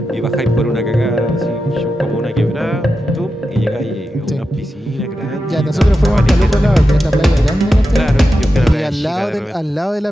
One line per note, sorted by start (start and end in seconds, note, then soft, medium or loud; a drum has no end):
0.00 3.91 F4 medium
0.00 3.90 A#4 medium
0.00 3.91 D5 medium
0.10 0.38 G1 loud
0.10 high bongo soft
0.22 0.25 D3 medium
0.33 0.40 G3 medium
0.33 high bongo medium
0.46 0.53 G1 medium
0.46 mid tom medium
0.46 high tom medium
0.57 0.60 D3 medium
0.57 high bongo soft
0.70 0.77 D2 medium
0.70 0.76 G3 medium
0.81 1.34 G1 medium
0.94 0.96 D3 medium
0.94 mid tom medium
0.94 high bongo soft
1.05 1.12 G3 medium
1.18 high bongo medium
1.29 1.31 D3 medium
1.29 high tom medium
1.41 1.93 A#1 medium
1.41 1.47 G3 medium
1.41 high bongo soft
1.65 1.68 D3 medium
1.76 1.83 G3 medium
1.76 high tom soft
1.76 high bongo soft
2.00 2.29 G1 loud
2.00 2.03 D3 medium
2.00 high bongo medium
2.13 2.19 G3 medium
2.24 high bongo soft
2.37 2.44 G1 medium
2.37 2.39 D3 medium
2.37 mid tom medium
2.37 high tom medium
2.48 2.54 G3 medium
2.60 2.67 D2 medium
2.60 high bongo soft
2.71 3.24 G1 medium
2.71 2.74 D3 medium
2.84 2.90 G3 medium
2.84 mid tom medium
2.84 high tom medium
2.84 high bongo medium
3.08 3.10 D3 medium
3.08 high tom medium
3.08 high bongo soft
3.19 3.26 G3 medium
3.43 3.46 D3 medium
3.43 high bongo soft
3.56 3.63 G1 medium
3.56 3.62 G3 medium
3.56 mid tom medium
3.67 high bongo medium
3.79 3.82 D3 medium
3.91 3.97 G3 medium
4.14 4.17 D3 medium
4.27 4.33 G3 medium
4.51 4.53 D3 medium
4.62 4.69 G3 medium
4.86 4.89 D3 medium
4.86 swell medium
4.99 5.04 G3 medium
5.22 5.25 D3 medium
5.34 5.40 G3 medium
5.57 5.60 D3 medium
5.70 5.76 G3 medium
5.81 6.10 G1 loud
5.81 5.88 G3 medium
5.81 kick loud
5.81 closed hi-hat medium
5.81 impact medium
5.94 closed hi-hat soft
6.05 6.08 D3 medium
6.05 closed hi-hat medium
6.05 high bongo soft
6.18 6.25 G1 loud
6.18 6.24 G3 medium
6.18 closed hi-hat soft
6.18 mid tom loud
6.18 high tom medium
6.29 kick loud
6.29 snare loud
6.29 closed hi-hat medium
6.29 high bongo medium
6.41 6.48 D2 medium
6.41 6.44 D3 medium
6.41 closed hi-hat soft
6.53 7.05 G1 medium
6.53 6.59 G3 medium
6.53 closed hi-hat medium
6.53 high bongo soft
6.65 mid tom medium
6.65 high tom medium
6.76 6.79 D3 medium
6.76 kick loud
6.76 closed hi-hat medium
6.89 6.95 G3 medium
6.89 closed hi-hat soft
6.89 high tom medium
6.89 high bongo soft
7.00 closed hi-hat medium
7.13 7.15 D3 medium
7.13 closed hi-hat soft
7.13 high bongo medium
7.24 7.31 G3 medium
7.24 kick loud
7.24 snare loud
7.24 closed hi-hat medium
7.37 7.44 G1 medium
7.37 closed hi-hat soft
7.37 mid tom medium
7.37 high bongo soft
7.48 7.51 D3 medium
7.48 closed hi-hat medium
7.61 7.66 G3 medium
7.61 closed hi-hat soft
7.72 8.00 G1 loud
7.72 kick loud
7.72 closed hi-hat medium
7.72 high bongo soft
7.84 7.87 D3 medium
7.84 closed hi-hat soft
7.96 8.02 G3 medium
7.96 closed hi-hat medium
7.96 high bongo medium
8.08 8.15 G1 loud
8.08 closed hi-hat soft
8.08 mid tom loud
8.08 high tom medium
8.19 8.22 D3 medium
8.19 kick loud
8.19 snare loud
8.19 closed hi-hat medium
8.19 high bongo soft
8.32 8.39 D2 medium
8.32 8.38 G3 medium
8.32 closed hi-hat soft
8.43 8.73 G1 medium
8.43 closed hi-hat loud
8.56 8.58 D3 medium
8.56 closed hi-hat soft
8.56 mid tom medium
8.56 high tom medium
8.56 high bongo soft
8.67 8.73 G3 medium
8.67 kick loud
8.67 closed hi-hat medium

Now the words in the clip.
Y bajáis por una cagada así, como una quebrada, tum, y llegáis a Sí. unas piscinas grandes. Ya, y nosotros no- no fuimos ni para el otro lado, para que es la playa grande, ¿cachai? Claro, yo fui a la Y playa al chica lado, de al lado de la